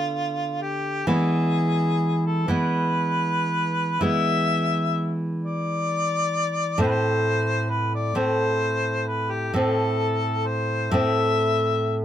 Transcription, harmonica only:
0.00 0.63 F4 medium
0.62 1.08 G4 medium
1.07 2.25 G#4 medium
2.26 2.50 A4 medium
2.48 4.04 B4 medium
4.03 5.16 E5 medium
5.44 6.78 D5 medium
6.80 6.87 C5 medium
6.86 6.92 B4 medium
6.91 7.71 C5 medium
7.69 7.93 B4 medium
7.95 8.17 D5 medium
8.16 9.08 C5 medium
9.07 9.32 B4 medium
9.31 9.55 G4 medium
9.54 10.48 A4 medium
10.47 10.94 C5 medium
10.92 12.03 E5 medium

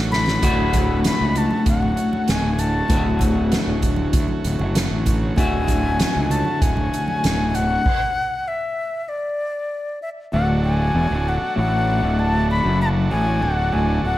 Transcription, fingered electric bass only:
0.00 0.36 A1 medium
0.43 1.08 D1 loud
1.21 1.47 C#2 medium
1.67 1.93 D1 medium
2.29 2.81 D1 medium
2.90 3.55 D1 medium
3.67 4.07 D1 medium
4.14 4.27 D2 medium
4.45 4.58 D1 medium
4.60 4.87 F#1 loud
4.91 5.30 A1 loud
5.38 6.03 D1 medium
6.16 6.42 C#2 loud
6.62 6.88 D1 medium
7.25 7.76 D1 medium
10.34 10.92 D1 medium
10.94 11.09 E1 medium
11.11 11.40 D1 medium
11.42 muted fingered electric bass stroke soft
11.57 12.01 A1 medium
12.03 12.61 D1 loud
12.65 13.09 F#1 medium
13.12 13.41 A1 medium
13.43 13.72 D1 medium
13.74 14.03 D1 medium
14.04 14.18 D1 medium

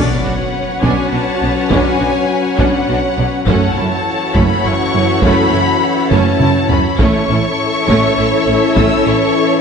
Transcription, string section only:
0.00 3.42 C#4 medium
0.00 3.42 F#4 medium
0.00 3.42 C#5 medium
0.00 3.42 F#5 medium
3.46 6.97 E4 medium
3.46 6.96 F#4 medium
3.46 6.96 C#5 medium
3.46 6.95 F#5 medium
6.98 9.61 E4 medium
6.98 9.61 A4 medium
6.98 9.61 C#5 medium
6.98 9.61 E5 medium

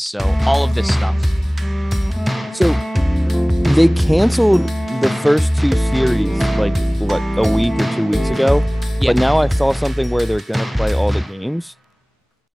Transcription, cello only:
0.21 0.69 A3 medium
0.75 1.05 G3 medium
1.59 2.06 G3 medium
2.13 2.58 A3 medium
2.62 3.25 A3 medium
4.54 5.60 A3 medium
5.74 6.21 A3 medium
6.27 6.57 G3 medium
7.11 7.58 G3 medium
7.65 8.09 A3 medium
8.14 8.48 A3 loud

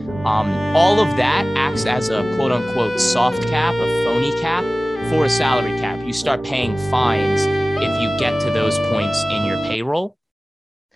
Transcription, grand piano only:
0.08 0.48 G1 medium
0.50 1.28 G3 soft
0.50 1.29 A#3 soft
0.50 1.29 D4 medium
1.34 1.70 G3 medium
1.34 1.70 A#3 soft
1.34 1.70 D4 medium
1.74 2.12 A1 medium
2.16 2.91 F#3 medium
2.16 2.91 C4 medium
2.16 2.91 F#4 medium
2.95 3.31 F#3 medium
2.95 3.31 C4 medium
2.95 3.31 F#4 medium
3.36 3.75 A#1 medium
3.77 4.54 A#3 medium
3.77 4.54 D4 medium
3.77 4.54 G4 medium
4.59 4.95 A#3 medium
4.59 4.95 D4 medium
4.59 4.95 G4 medium
5.01 5.39 A#1 medium
5.41 6.17 A#3 medium
5.41 6.17 D4 medium
5.41 6.17 G4 medium
6.22 6.56 A#3 medium
6.22 6.57 D4 medium
6.22 6.57 G4 medium
6.62 6.99 G1 medium
7.01 7.76 A#3 medium
7.01 7.76 D4 medium
7.01 7.76 E4 medium
7.83 8.17 A#3 medium
7.83 8.17 D4 medium
7.83 8.17 E4 medium
8.21 8.59 G1 medium
8.62 9.37 A#3 medium
8.62 9.37 D4 medium
8.62 9.38 E4 medium
9.42 9.75 A#3 medium
9.42 9.75 D4 medium
9.42 9.75 E4 medium

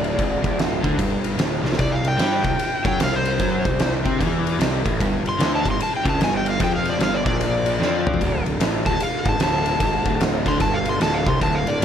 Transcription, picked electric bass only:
0.00 0.15 D1 medium
0.18 0.42 G#1 medium
0.44 0.82 D1 medium
0.83 0.98 D2 medium
0.99 1.37 G1 medium
1.38 1.63 D1 medium
1.63 1.78 C2 medium
1.79 2.03 C2 medium
2.04 2.18 C2 medium
2.18 2.43 G2 medium
2.44 2.57 C2 medium
2.58 muted picked electric bass stroke soft
2.85 2.99 F#2 medium
3.00 3.37 C2 medium
3.39 3.63 F#2 medium
3.65 4.03 C2 medium
4.05 4.19 C3 medium
4.20 4.57 E2 medium
4.59 4.83 C2 medium
4.86 4.99 A1 loud
5.01 5.23 G1 medium
5.24 5.38 G1 medium
5.40 5.64 D2 loud
5.65 5.79 G1 medium
5.80 muted picked electric bass stroke soft
6.05 6.19 C#2 medium
6.20 6.57 G1 medium
6.60 6.98 F2 medium
6.99 7.23 G1 medium
7.26 7.77 A#1 medium
7.79 8.17 F2 medium
8.20 8.44 D1 medium
8.45 8.58 D1 medium
8.59 8.83 A1 loud
8.86 8.98 D1 medium
8.99 muted picked electric bass stroke soft
9.25 9.38 G#1 medium
9.38 9.77 D1 medium
9.80 10.04 G#1 medium
10.06 10.44 D1 medium
10.46 10.60 D2 medium
10.60 10.98 G1 medium
11.00 11.25 D1 loud
11.26 11.41 C2 medium
11.41 11.65 D1 medium
11.67 11.81 D1 medium

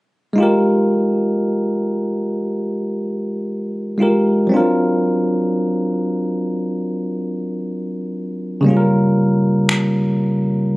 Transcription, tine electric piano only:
0.33 3.93 G#3 medium
0.33 3.95 D#4 medium
0.38 3.96 F4 medium
0.38 3.97 G4 medium
0.43 3.98 A#4 medium
3.98 4.50 G#3 medium
3.98 4.51 D#4 soft
3.98 4.51 F4 soft
3.98 4.52 G4 soft
4.03 4.53 A#4 medium
4.47 8.59 F#3 medium
4.47 8.60 C4 medium
4.52 8.61 D4 medium
4.52 8.62 F4 medium
4.57 8.64 A#4 medium
8.61 10.76 C#3 medium
8.61 10.76 G3 medium
8.61 10.76 A#3 medium
8.66 10.76 C#4 medium
8.66 10.76 F4 medium
8.66 8.74 G#4 medium
8.77 10.76 A#4 medium

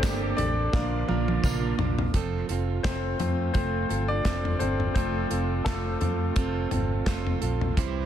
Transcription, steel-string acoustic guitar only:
0.03 0.38 G3 medium
0.03 0.38 A#3 medium
0.03 0.39 D4 loud
0.03 0.38 G4 loud
0.03 0.37 A4 medium
0.38 0.73 D4 soft
0.38 0.74 G4 medium
0.38 0.73 A4 medium
0.73 1.08 A#3 medium
0.73 1.09 D4 medium
0.73 1.08 F4 medium
0.73 1.07 A#4 medium
1.08 1.43 A#3 soft
1.08 1.44 D4 medium
1.08 1.44 F4 medium
1.08 1.44 A#4 medium
1.44 1.79 A#2 medium
1.44 1.79 F3 medium
1.44 1.79 A#3 medium
1.44 1.80 D4 medium
1.44 1.78 F4 loud
1.44 1.77 A#4 medium
1.78 2.14 A#3 soft
1.78 2.14 D4 medium
1.78 2.14 F4 medium
1.78 2.14 A#4 medium
2.14 2.49 F3 medium
2.14 2.49 A3 medium
2.14 2.50 C4 medium
2.14 2.49 F4 medium
2.14 2.48 A4 medium
2.49 2.84 C4 soft
2.49 2.85 F4 soft
2.49 2.84 A4 soft
2.84 3.20 A3 medium
2.84 3.20 C4 medium
2.84 3.19 F4 medium
2.84 3.18 A4 medium
3.19 3.54 C4 soft
3.19 3.54 F4 soft
3.19 3.55 A4 soft
3.54 3.90 F3 medium
3.54 3.90 A3 medium
3.54 3.90 C4 medium
3.54 3.90 F4 medium
3.54 3.88 A4 medium
3.89 4.25 C4 soft
3.89 4.26 F4 medium
3.89 4.25 A4 medium
4.25 4.60 A3 medium
4.25 4.61 C4 medium
4.25 4.60 F4 medium
4.25 4.58 A4 medium
4.60 4.95 C4 soft
4.60 4.95 F4 soft
4.60 4.95 A4 medium
4.95 5.30 F3 medium
4.95 5.31 A3 medium
4.95 5.31 C4 medium
4.95 5.31 F4 medium
4.95 5.29 A4 medium
5.30 5.65 C4 soft
5.30 5.66 F4 soft
5.30 5.66 A4 medium
5.65 6.01 A3 medium
5.65 6.01 C4 medium
5.65 6.01 F4 medium
5.65 5.99 A4 medium
6.00 6.36 C4 soft
6.00 6.36 F4 medium
6.00 6.36 A4 medium
6.36 6.71 F3 medium
6.36 6.72 A3 medium
6.36 6.72 C4 medium
6.36 6.71 F4 medium
6.36 6.70 A4 medium
6.71 7.06 C4 medium
6.71 7.07 F4 soft
6.71 7.07 A4 medium
7.06 7.42 A3 medium
7.06 7.42 C4 medium
7.06 7.42 F4 medium
7.06 7.40 A4 medium
7.41 7.77 C4 soft
7.41 7.78 F4 soft
7.41 7.77 A4 medium
7.77 8.05 C3 medium
7.77 8.05 E3 medium
7.77 8.05 G3 medium
7.77 8.05 C4 medium
7.77 8.05 E4 medium
7.77 8.05 C5 medium

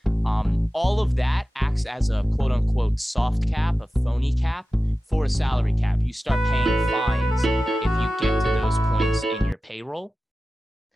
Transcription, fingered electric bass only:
0.06 0.40 A1 loud
0.45 0.64 A1 medium
0.84 1.37 B1 medium
1.61 1.81 A1 medium
2.00 2.20 G#1 medium
2.23 2.37 A1 medium
2.39 2.93 A1 medium
3.17 3.51 A1 loud
3.57 3.76 A1 medium
3.96 4.48 B1 medium
4.73 4.92 A1 medium
5.12 5.31 G#1 medium
5.35 5.49 A1 loud
5.51 6.04 A1 medium
6.29 6.63 A1 medium
6.68 6.87 A1 loud
7.07 7.60 B1 medium
7.85 8.04 A1 loud
8.24 8.43 G#1 medium
8.46 8.60 A1 medium
8.62 9.16 A1 medium
9.41 9.52 A1 loud

